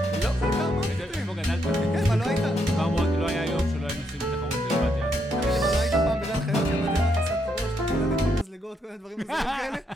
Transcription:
Already playing: upright bass F#2, grand piano D5
0.02 snare
0.12 snare
0.21 upright bass B1, hi-hat pedal, ride
0.41 grand piano D3 F#3 G#3 B3 B4
0.52 upright bass G#2, snare, ride
0.71 kick
0.83 upright bass F#2, hi-hat pedal, ride
1.03 muted upright bass stroke
1.13 upright bass G2, ride
1.44 upright bass E2, hi-hat pedal, ride
1.63 grand piano E3 G#3 A3 C#4, ride
1.74 upright bass F#2, ride
2.05 upright bass A2, hi-hat pedal, ride
2.25 grand piano E3 G#3 A3 C#4, muted upright bass stroke, ride
2.36 upright bass G#2, ride
2.56 snare
2.67 upright bass F#2, grand piano E3 G#3 A3 C#4, hi-hat pedal, ride
2.97 upright bass E2, grand piano F#3 G3 B3 D4, ride
3.27 upright bass D2, hi-hat pedal, ride
3.47 grand piano F3 G3 A#3 C#4, ride
3.59 upright bass D#2, ride
3.89 upright bass C2, hi-hat pedal, ride
4.09 ride
4.20 upright bass D2, grand piano A4, ride
4.51 upright bass B1, grand piano B4, hi-hat pedal, ride
4.70 grand piano E3 F#3 A3 B3 C#5, snare, ride
4.82 upright bass C#2
5.01 grand piano D5
5.12 upright bass D2, hi-hat pedal, ride
5.31 grand piano D3 F#3 A3 B3, ride
5.42 upright bass B1, grand piano C#5, ride
5.62 grand piano D5
5.73 upright bass D2, snare, hi-hat pedal, ride
5.92 grand piano E3 G3 A#3 D4 E5, kick, ride
6.05 upright bass C2
6.23 snare
6.34 upright bass C3, hi-hat pedal, mid tom
6.53 grand piano F2 E3 G3 A3 D4, snare
6.65 upright bass F2, kick, crash
6.85 grand piano G5, muted upright bass stroke
6.95 upright bass E2, grand piano F5, hi-hat pedal, ride
7.14 grand piano D#5, ride
7.26 upright bass C2, grand piano E5, ride
7.48 grand piano C5
7.57 upright bass A1, hi-hat pedal, ride
7.62 grand piano A4
7.77 grand piano F4, ride
7.88 upright bass F1, grand piano D#3 G3 A3 C4, ride
7.94 grand piano D#4
8.11 grand piano E4
8.18 upright bass G1, hi-hat pedal, ride
8.25 grand piano F4
8.37 ride

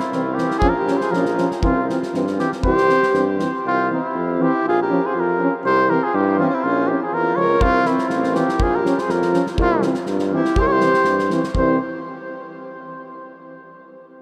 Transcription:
Already playing: alto saxophone C4, cornet E4
0.12 tuba C2, euphonium E3, french horn C4, snare
0.34 euphonium E3, alto saxophone E4, cornet G4
0.38 french horn C4, snare
0.51 snare
0.58 euphonium F3, french horn C#4, alto saxophone F4, cornet G#4, kick
0.63 tuba A#1
0.69 cornet A#4
0.79 alto saxophone G4
0.85 euphonium F3, french horn C#4, snare
0.97 cornet C5, snare
1.02 alto saxophone G#4
1.10 euphonium F3, cornet A#4, snare
1.14 tuba A#1, french horn C#4, alto saxophone F4
1.25 snare
1.37 euphonium F3, french horn C#4, snare
1.51 snare
1.62 tuba C2, euphonium E3, alto saxophone C4, french horn C4, cornet F4, kick
1.88 euphonium E3, french horn C4, snare
2.03 snare
2.13 tuba G2, euphonium E3, french horn C4, snare
2.27 snare
2.37 euphonium E3, french horn C4, alto saxophone E4, cornet G4, snare
2.52 snare
2.61 tuba C2, euphonium E3, french horn C4, alto saxophone G4, cornet C5, kick
2.78 snare
2.86 euphonium E3, french horn C4, snare
3.03 snare
3.13 tuba G2, euphonium E3, french horn C4, snare
3.39 euphonium E3, french horn C4, snare
3.65 tuba C2, alto saxophone C4, cornet F4
3.89 euphonium E3, french horn C4, alto saxophone C4
3.94 cornet E4
4.15 tuba F2
4.38 euphonium E3, french horn C4, cornet G4
4.42 alto saxophone E4
4.65 tuba A#1, alto saxophone F4, cornet G#4
4.82 alto saxophone G4, cornet A#4
4.90 euphonium F3, french horn C#4
5.06 alto saxophone G#4, cornet C5
5.14 tuba F2, alto saxophone F4
5.20 cornet A#4
5.38 euphonium F3, french horn C#4
5.64 tuba C2, alto saxophone G4, cornet C5
5.88 euphonium E3, french horn C4, alto saxophone G4, cornet A#4
6.03 alto saxophone F4, cornet G#4
6.14 tuba G2, alto saxophone E4, cornet G4
6.38 euphonium E3, french horn C4, alto saxophone C#4, cornet F4
6.43 alto saxophone E4, cornet F4 G4
6.50 alto saxophone C#4
6.54 alto saxophone C4, cornet E4
6.63 tuba A#1, alto saxophone C#4, cornet F4
6.86 euphonium F3, french horn C#4, cornet G4
6.90 alto saxophone E4
7.02 alto saxophone F4, cornet G#4
7.13 tuba E2, cornet A#4
7.17 alto saxophone F4
7.35 tuba C#2, euphonium F3, cornet C#5
7.39 french horn C#4, alto saxophone A#4
7.60 tuba C2, alto saxophone C4, cornet F4, kick
7.85 euphonium E3, french horn C4, alto saxophone C4, cornet E4, snare
7.99 snare
8.08 tuba A1, alto saxophone C4, cornet F4, snare
8.24 snare
8.33 euphonium E3, cornet G4, snare
8.37 french horn C4, alto saxophone E4
8.49 snare
8.59 tuba A#1, cornet G#4, kick
8.63 alto saxophone F4
8.75 alto saxophone G4, cornet A#4
8.83 euphonium F3, french horn C#4, snare
8.98 alto saxophone G#4, cornet C5, snare
9.08 tuba F2, cornet A#4, snare
9.13 alto saxophone F4
9.22 snare
9.32 euphonium F3, french horn C#4, snare
9.47 snare
9.58 tuba C2, alto saxophone C4, cornet F4, kick
9.80 euphonium E3, french horn C4, snare
9.94 snare
10.06 tuba G2, snare
10.19 snare
10.31 euphonium E3, french horn C4, alto saxophone E4, cornet G4
10.45 snare
10.56 tuba C2, alto saxophone G4, cornet C5, kick
10.62 alto saxophone A#4
10.67 alto saxophone G4, cornet C#5
10.72 cornet C5
10.80 euphonium E3, french horn C4, snare
10.94 snare
11.04 tuba G2, snare
11.19 snare
11.30 euphonium E3, french horn C4, snare
11.44 snare
11.55 tuba C2, euphonium E3, alto saxophone G3, french horn C4, cornet C5, kick

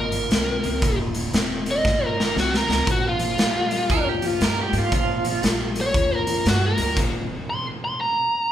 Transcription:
Already playing: upright bass G#1
0.00 lead electric guitar A#4
0.12 clean electric guitar D#2 A#2, closed hi-hat
0.31 upright bass C2, clean electric guitar D#2 C3, snare, closed hi-hat
0.64 upright bass C#2, clean electric guitar D#2 C3, closed hi-hat
0.82 upright bass D#1, clean electric guitar D#2 A#2, kick, closed hi-hat
1.14 clean electric guitar D#2 A#2, closed hi-hat
1.33 upright bass D#1, clean electric guitar D#2 C3, snare, closed hi-hat
1.66 clean electric guitar D#2 C3, closed hi-hat
1.71 lead electric guitar D#5
1.84 upright bass G#1, clean electric guitar D#2 A#2, kick, snare
2.05 lead electric guitar A#4
2.17 clean electric guitar D#2 A#2, snare
2.36 upright bass C2, clean electric guitar D#2 C3, snare
2.40 lead electric guitar F#4
2.54 lead electric guitar A#4, snare
2.67 upright bass C#2, clean electric guitar D#2 C3, snare
2.87 upright bass A#1, clean electric guitar A#2 F3, kick, closed hi-hat
2.91 lead electric guitar F#4
3.09 lead electric guitar F4
3.19 clean electric guitar A#2 F3, closed hi-hat
3.38 upright bass A#1, clean electric guitar A#2 G3, snare, closed hi-hat
3.71 clean electric guitar A#2 G3, closed hi-hat
3.90 upright bass D#2, clean electric guitar A#2 F3 A#4, kick, closed hi-hat
4.09 clean electric guitar G4
4.22 clean electric guitar A#2 F3, closed hi-hat
4.27 clean electric guitar F4
4.40 upright bass G2, clean electric guitar A#2 G3 A#4, snare, closed hi-hat
4.61 clean electric guitar G4
4.72 upright bass G#2, clean electric guitar A#2 G3, closed hi-hat
4.78 clean electric guitar F4
4.92 upright bass A#1, clean electric guitar A#2 F3 F4, kick, closed hi-hat
5.24 clean electric guitar A#2 F3, closed hi-hat
5.42 upright bass A#1, clean electric guitar A#2 G3, snare, closed hi-hat
5.75 clean electric guitar A#2 G3, closed hi-hat
5.81 lead electric guitar C#5
5.94 upright bass D#2, clean electric guitar A#2 F3, kick, closed hi-hat
6.15 lead electric guitar A#4
6.27 clean electric guitar A#2 F3, closed hi-hat
6.46 upright bass G2, clean electric guitar A#2 G3, lead electric guitar F#4, snare, closed hi-hat
6.66 lead electric guitar A#4
6.77 upright bass D2, clean electric guitar A#2 G3, closed hi-hat
6.96 upright bass D#1, clean electric guitar D#2 A#2, kick, closed hi-hat, crash
7.50 lead electric guitar C6
7.85 lead electric guitar C6
8.01 lead electric guitar A#5

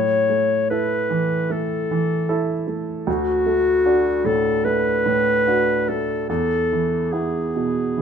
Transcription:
Already playing: grand piano A2, clarinet C#5
0.29 grand piano A3
0.70 grand piano E4 A4, clarinet B4
1.10 grand piano E3
1.50 grand piano A3, clarinet A4
1.91 grand piano E3
2.29 grand piano E4 A4
2.67 grand piano A3
3.07 grand piano D2, clarinet F#4
3.46 grand piano A3
3.85 grand piano D4 F#4
4.25 grand piano A2, clarinet A4
4.65 grand piano A3, clarinet B4
5.06 grand piano A2
5.47 grand piano D4 F#4
5.89 grand piano A3, clarinet A4
6.29 grand piano E2, clarinet A4
6.72 grand piano E3
7.12 grand piano B3 E4, clarinet G#4
7.56 grand piano B2
7.97 grand piano E3

